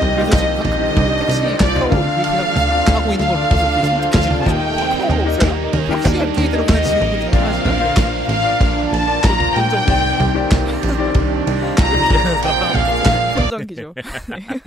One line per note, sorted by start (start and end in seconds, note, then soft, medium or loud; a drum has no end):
0.00 0.28 C2 loud
0.00 0.14 C3 loud
0.00 0.60 C3 medium
0.00 1.90 C3 medium
0.00 0.13 D#3 medium
0.00 1.90 D#3 medium
0.00 0.30 G3 medium
0.00 0.14 C4 loud
0.00 1.90 C4 medium
0.00 0.31 C4 medium
0.00 0.32 D4 medium
0.00 1.88 F4 medium
0.00 0.13 G4 medium
0.00 0.32 G4 medium
0.00 1.90 G4 medium
0.00 0.13 C5 medium
0.00 0.31 D#5 loud
0.00 floor tom medium
0.00 ride soft
0.16 0.61 A#2 loud
0.16 0.75 D#3 medium
0.16 0.62 A#3 loud
0.16 0.76 G4 medium
0.16 0.76 C5 medium
0.16 0.76 F5 medium
0.31 0.59 C2 medium
0.31 0.64 G3 medium
0.31 0.64 C4 medium
0.31 0.62 D4 medium
0.31 0.61 G4 medium
0.31 0.62 D#5 loud
0.31 kick loud
0.31 snare loud
0.31 clap medium
0.31 ride medium
0.62 0.91 A#1 medium
0.62 0.95 G3 medium
0.62 0.95 C4 medium
0.62 0.96 D4 medium
0.62 0.95 G4 medium
0.62 1.55 D#5 loud
0.62 floor tom medium
0.62 ride medium
0.79 1.39 D#3 medium
0.79 1.39 G4 medium
0.79 1.39 C5 medium
0.95 1.23 C2 loud
0.95 1.27 C3 medium
0.95 1.28 D#3 medium
0.95 1.57 D#3 loud
0.95 1.28 G3 medium
0.95 1.28 C4 medium
0.95 1.56 D4 loud
0.95 1.27 D4 medium
0.95 1.25 G4 medium
0.95 kick loud
0.95 ride medium
1.27 1.54 C2 loud
1.27 1.58 G3 soft
1.27 1.59 C4 medium
1.27 1.60 D4 medium
1.27 1.59 G4 medium
1.27 ride medium
1.43 1.73 D#4 medium
1.43 1.73 G4 medium
1.43 1.74 C5 medium
1.43 1.74 D5 medium
1.59 1.86 C2 loud
1.59 2.05 F3 loud
1.59 1.91 G3 medium
1.59 1.92 C4 medium
1.59 1.92 D4 medium
1.59 2.04 F4 loud
1.59 1.90 G4 medium
1.59 1.89 D5 medium
1.59 kick loud
1.59 snare loud
1.59 clap medium
1.59 ride medium
1.74 1.91 D#4 medium
1.74 1.91 G4 medium
1.74 1.92 C5 medium
1.74 1.92 D#5 medium
1.74 floor tom medium
1.90 2.44 D2 loud
1.90 2.83 D3 medium
1.90 4.44 F3 medium
1.90 4.44 A3 medium
1.90 2.65 D4 medium
1.90 4.44 D4 medium
1.90 2.65 F4 medium
1.90 2.23 F4 medium
1.90 2.23 A4 medium
1.90 2.65 A4 medium
1.90 2.65 D5 medium
1.90 3.14 F5 loud
1.90 kick medium
1.90 ride medium
1.94 2.23 D4 soft
2.22 2.55 D3 medium
2.22 2.68 D3 loud
2.22 2.55 F3 loud
2.22 2.68 D4 loud
2.22 2.56 D4 loud
2.22 2.55 F4 loud
2.22 2.53 A4 loud
2.22 ride medium
2.54 2.82 D2 loud
2.54 2.86 D4 soft
2.54 2.87 F4 medium
2.54 2.87 A4 medium
2.54 floor tom medium
2.54 ride soft
2.70 3.16 C3 medium
2.70 3.16 C4 loud
2.70 3.30 D4 medium
2.70 3.30 F4 medium
2.70 3.30 A4 medium
2.70 3.30 F5 loud
2.86 3.14 D2 loud
2.86 3.19 F3 medium
2.86 3.19 D4 medium
2.86 3.19 F4 medium
2.86 3.17 A4 medium
2.86 kick loud
2.86 snare loud
2.86 clap medium
2.86 ride medium
3.18 3.45 D2 medium
3.18 3.51 D4 medium
3.18 3.51 F4 medium
3.18 3.51 A4 medium
3.18 4.10 F5 loud
3.18 ride medium
3.34 3.93 D4 medium
3.34 3.94 F4 medium
3.34 3.94 A4 medium
3.34 3.94 D5 medium
3.51 3.77 D2 loud
3.51 3.83 D3 medium
3.51 4.11 D3 loud
3.51 3.83 F3 loud
3.51 4.11 D4 loud
3.51 3.83 D4 medium
3.51 3.83 F4 medium
3.51 3.81 A4 loud
3.51 kick loud
3.51 ride medium
3.82 4.09 D2 loud
3.82 4.14 D4 soft
3.82 4.15 F4 soft
3.82 4.14 A4 medium
3.82 ride medium
3.98 4.28 D4 medium
3.98 4.28 F4 medium
3.98 4.28 A4 medium
3.98 4.28 C5 medium
4.13 4.41 D2 loud
4.13 4.46 F3 medium
4.13 4.60 F3 loud
4.13 4.47 D4 medium
4.13 4.59 F4 loud
4.13 4.47 F4 medium
4.13 4.45 A4 medium
4.13 4.37 F5 medium
4.13 kick loud
4.13 snare loud
4.13 clap medium
4.13 ride medium
4.30 4.46 D4 medium
4.30 4.46 F4 medium
4.30 4.46 A4 medium
4.30 4.47 D5 medium
4.30 floor tom medium
4.40 4.47 A5 medium
4.45 4.99 D#2 loud
4.45 5.38 D#3 medium
4.45 7.30 D#3 medium
4.45 7.30 G3 medium
4.45 9.84 A#3 medium
4.45 4.78 A#3 soft
4.45 5.20 D#4 medium
4.45 4.78 D#4 medium
4.45 5.20 G4 medium
4.45 4.78 A#4 medium
4.45 5.20 A#4 medium
4.45 5.21 D#5 loud
4.45 5.42 G5 medium
4.45 kick medium
4.45 ride medium
4.78 5.23 C3 loud
4.78 5.10 D#3 medium
4.78 5.10 G3 medium
4.78 5.10 A#3 medium
4.78 5.23 C4 loud
4.78 5.10 D#4 loud
4.78 5.08 A#4 loud
4.78 ride medium
5.09 5.36 D#2 loud
5.09 5.41 A#3 soft
5.09 5.42 D#4 medium
5.09 5.42 A#4 medium
5.09 floor tom medium
5.09 ride soft
5.25 5.71 A#2 medium
5.25 5.71 A#3 loud
5.25 5.85 D#4 medium
5.25 5.85 G4 medium
5.25 5.85 A#4 medium
5.25 5.85 D#5 medium
5.41 5.68 D#2 medium
5.41 5.73 G3 medium
5.41 5.74 A#3 medium
5.41 5.73 D#4 medium
5.41 5.72 A#4 medium
5.41 kick loud
5.41 snare loud
5.41 clap medium
5.41 ride medium
5.73 6.00 D#2 medium
5.73 6.05 A#3 medium
5.73 6.06 D#4 medium
5.73 6.05 A#4 medium
5.73 floor tom medium
5.73 ride medium
5.89 6.48 D#3 medium
5.89 6.49 G4 medium
5.89 6.49 A#4 medium
5.89 6.49 G5 medium
6.04 6.31 D#2 loud
6.04 6.65 D#3 loud
6.04 6.37 D#3 medium
6.04 6.37 G3 medium
6.04 6.38 A#3 medium
6.04 6.65 D4 loud
6.04 6.37 D#4 medium
6.04 6.35 A#4 loud
6.04 kick loud
6.04 ride medium
6.36 6.63 D#2 loud
6.36 6.69 A#3 soft
6.36 6.70 D#4 medium
6.36 6.69 A#4 medium
6.36 ride medium
6.53 6.82 D#4 medium
6.53 6.83 G4 medium
6.53 6.83 A#4 medium
6.53 6.83 D#5 medium
6.68 6.95 D#2 loud
6.68 7.14 D#3 loud
6.68 7.01 G3 medium
6.68 7.02 A#3 medium
6.68 7.14 D#4 loud
6.68 7.01 D#4 medium
6.68 6.99 A#4 medium
6.68 7.29 D#5 medium
6.68 kick loud
6.68 snare loud
6.68 clap medium
6.68 ride medium
6.84 7.29 D#4 medium
6.84 7.29 G4 medium
6.84 7.29 A#4 medium
6.84 7.29 D#5 medium
6.84 floor tom medium
7.00 7.27 A1 loud
7.00 7.32 A#3 soft
7.00 7.33 D#4 medium
7.00 7.33 A#4 medium
7.00 ride medium
7.32 7.59 A#1 loud
7.32 7.65 A#2 medium
7.32 8.24 A#2 medium
7.32 7.77 C3 loud
7.32 7.65 D3 medium
7.32 9.85 F3 medium
7.32 7.65 F3 loud
7.32 7.65 A#3 loud
7.32 7.77 C4 loud
7.32 7.77 D4 medium
7.32 9.85 D4 medium
7.32 7.65 D4 loud
7.32 7.77 F4 medium
7.32 7.77 A#4 medium
7.32 7.64 A#4 loud
7.32 7.78 D5 medium
7.32 8.27 F5 medium
7.32 kick loud
7.32 ride medium
7.65 7.91 A#1 loud
7.65 7.95 F3 soft
7.65 7.97 A#3 medium
7.65 7.97 D4 medium
7.65 7.97 A#4 medium
7.65 floor tom medium
7.65 ride soft
7.80 8.26 A#2 medium
7.80 8.26 A#3 loud
7.80 8.39 D4 medium
7.80 8.39 F4 medium
7.80 8.40 A#4 medium
7.80 8.40 C5 medium
7.97 8.23 A#1 medium
7.97 8.28 F3 medium
7.97 8.29 A#3 medium
7.97 8.29 D4 medium
7.97 8.27 A#4 medium
7.97 kick loud
7.97 snare loud
7.97 clap medium
7.97 ride medium
8.28 8.54 A1 loud
8.28 8.61 F3 soft
8.28 8.61 A#3 medium
8.28 8.61 D4 medium
8.28 8.60 A#4 medium
8.28 8.88 F5 loud
8.28 ride medium
8.43 9.02 D4 medium
8.43 9.03 F4 medium
8.43 9.03 A#4 medium
8.43 9.03 D5 medium
8.60 8.87 A#1 loud
8.60 8.92 A#2 medium
8.60 9.20 D3 loud
8.60 8.93 D3 medium
8.60 8.93 F3 medium
8.60 8.93 A#3 medium
8.60 9.20 D4 loud
8.60 8.92 D4 medium
8.60 8.90 A#4 loud
8.60 kick loud
8.60 ride medium
8.92 9.18 A#1 medium
8.92 9.23 F3 soft
8.92 9.24 A#3 medium
8.92 9.24 D4 medium
8.92 9.24 A#4 medium
8.92 9.22 A5 loud
8.92 ride medium
9.06 9.37 D4 medium
9.06 9.37 F4 medium
9.06 9.37 A#4 medium
9.06 9.37 D5 medium
9.23 9.50 A#1 loud
9.23 9.56 F3 medium
9.23 9.69 F3 loud
9.23 9.56 A#3 medium
9.23 9.55 D4 medium
9.23 9.69 F4 loud
9.23 9.54 A#4 medium
9.23 9.56 A#5 loud
9.23 kick loud
9.23 snare loud
9.23 clap medium
9.23 ride medium
9.38 9.83 D4 medium
9.38 9.84 F4 medium
9.38 9.84 A#4 medium
9.38 9.84 D5 medium
9.38 floor tom medium
9.55 9.82 A#1 loud
9.55 9.88 F3 medium
9.55 9.88 A#3 medium
9.55 9.88 D4 medium
9.55 9.87 A#4 medium
9.55 10.52 G5 loud
9.55 ride medium
9.87 10.14 C2 loud
9.87 10.19 C3 medium
9.87 12.08 C3 medium
9.87 10.79 C3 medium
9.87 10.33 C3 loud
9.87 10.31 D#3 medium
9.87 12.08 D#3 medium
9.87 10.19 D#3 medium
9.87 10.20 G3 loud
9.87 12.08 C4 medium
9.87 10.33 C4 loud
9.87 10.19 C4 medium
9.87 10.18 D4 medium
9.87 10.32 G4 medium
9.87 12.08 G4 loud
9.87 10.17 G4 medium
9.87 10.32 C5 medium
9.87 13.50 D5 medium
9.87 10.32 D5 medium
9.87 kick loud
9.87 ride medium
10.18 10.46 C2 loud
10.18 10.49 G3 medium
10.18 10.50 C4 medium
10.18 10.51 D4 medium
10.18 10.51 G4 medium
10.18 floor tom medium
10.18 ride soft
10.34 10.80 A#2 medium
10.34 10.94 D#3 medium
10.34 10.80 A#3 loud
10.34 10.94 G4 medium
10.34 10.94 C5 medium
10.34 10.95 D5 loud
10.50 10.78 C2 loud
10.50 10.82 G3 medium
10.50 10.83 C4 medium
10.50 10.82 D4 medium
10.50 10.81 G4 medium
10.50 kick loud
10.50 snare loud
10.50 clap medium
10.50 ride medium
10.82 11.10 A#1 loud
10.82 11.14 G3 medium
10.82 11.14 C4 medium
10.82 11.15 D4 medium
10.82 11.14 G4 medium
10.82 ride medium
10.98 11.57 D#3 medium
10.98 11.58 G4 medium
10.98 11.58 C5 medium
10.98 11.58 D5 loud
11.14 11.41 C2 loud
11.14 11.46 C3 medium
11.14 11.75 D#3 loud
11.14 11.47 D#3 medium
11.14 11.47 G3 medium
11.14 11.47 C4 loud
11.14 11.75 D4 loud
11.14 11.45 D4 loud
11.14 11.44 G4 medium
11.14 kick loud
11.14 ride medium
11.45 11.73 C2 loud
11.45 11.76 G3 soft
11.45 11.77 C4 soft
11.45 11.78 D4 soft
11.45 11.78 G4 medium
11.45 ride medium
11.61 11.91 D#4 medium
11.61 11.92 G4 medium
11.61 11.92 C5 medium
11.61 11.92 F5 medium
11.77 12.05 C2 loud
11.77 12.24 F3 loud
11.77 12.10 G3 medium
11.77 12.10 C4 medium
11.77 12.09 D4 medium
11.77 12.24 F4 loud
11.77 12.09 G4 medium
11.77 kick loud
11.77 snare loud
11.77 clap medium
11.77 ride medium
11.81 12.40 A#5 loud
11.93 12.10 D#4 medium
11.93 12.10 G4 medium
11.93 12.10 C5 medium
11.93 12.09 D5 medium
11.93 floor tom medium
12.09 12.63 A#1 loud
12.09 13.02 A#2 medium
12.09 12.41 F3 medium
12.09 13.50 G#3 medium
12.09 13.50 A#3 medium
12.09 12.42 A#3 medium
12.09 12.42 D4 medium
12.09 12.84 F4 medium
12.09 12.42 G#4 medium
12.09 12.84 G#4 medium
12.09 12.84 A#4 medium
12.09 12.84 D5 medium
12.09 kick loud
12.09 ride medium
12.41 12.74 A#2 medium
12.41 12.87 C3 loud
12.41 12.74 D3 medium
12.41 12.74 F3 loud
12.41 12.74 A#3 loud
12.41 12.87 C4 loud
12.41 12.73 D4 medium
12.41 12.72 G#4 loud
12.41 12.73 G5 loud
12.41 ride medium
12.73 13.01 A#1 medium
12.73 13.04 F3 medium
12.73 13.05 A#3 medium
12.73 13.06 D4 medium
12.73 13.05 G#4 medium
12.73 13.38 F5 loud
12.73 floor tom medium
12.73 ride medium
12.89 13.35 A#2 loud
12.89 13.35 A#3 loud
12.89 13.49 F4 medium
12.89 13.49 G#4 medium
12.89 13.49 A#4 medium
12.89 13.49 F5 medium
13.05 13.32 A#1 medium
13.05 13.37 F3 medium
13.05 13.38 A#3 medium
13.05 13.37 D4 medium
13.05 13.36 G#4 medium
13.05 kick loud
13.05 snare loud
13.05 clap medium
13.05 ride medium
13.37 13.50 A#1 medium
13.37 13.50 F3 medium
13.37 13.50 A#3 medium
13.37 13.50 D4 medium
13.37 13.50 G#4 medium
13.37 13.50 D5 loud
13.37 floor tom medium
13.37 ride medium